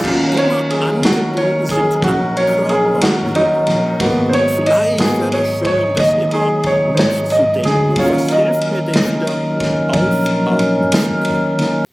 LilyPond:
<<
  \new Staff \with { instrumentName = "Grand piano" } { \time 12/8 \key ees \minor \tempo 4. = 61 << { r8 <c'' des''>8 aes'8 ges'8 des''8 aes'8 ges'8 des''8 aes'8 ges'8 <ges ees'>4 | r8 <c'' des''>8 ees''8 aes'8 des''8 <c'' des''>8 ees''8 aes'8 des''8 <c'' des''>8 ees''8 aes'8 | des''8 ees''2. r2 r8 | } \\ { <ges des' f'>4. r1 r8 | <bes ces' ges'>8 r4 <bes ces' ges'>8 r1 | <ges des' f'>8 r1 r4. | } >> }
  \new Staff \with { instrumentName = "Tonewheel organ" } { \time 12/8 \key ees \minor << { d''8 r1 r4. | r1. | r1. | } \\ { <ges des' ees' bes'>1. | <ges aes ees' aes'>1. | <ges des' ees' bes'>1. | } >> }
  \new Staff \with { instrumentName = "Fingered electric bass" } { \clef bass \time 12/8 \key ees \minor ees,4. ees,4. bes,,4. ees,4 bes,,8 | aes,,4. aes,,4. ees,4. aes,,4 d,8 | ees,4. ees,4. bes,,4. ees,4 ees,8 | }
  \new DrumStaff \with { instrumentName = "Drums" } \drummode { \time 12/8 <cymc bd>8 cymr8 cymr8 <cymr sn>8 cymr8 <bd cymr>8 <bd cymr>8 cymr8 cymr8 <cymr sn>8 cymr8 <cymr sn>8 | <bd cymr>8 cymr8 cymr8 <cymr sn>8 cymr8 <bd cymr>8 <bd cymr>8 cymr8 <bd cymr>8 <cymr sn>8 cymr8 <cymr sn>8 | <bd cymr>8 cymr8 cymr8 <cymr sn>8 cymr8 <bd cymr sn>8 <bd cymr>8 cymr8 cymr8 <cymr sn>8 cymr8 <cymr sn>8 | }
>>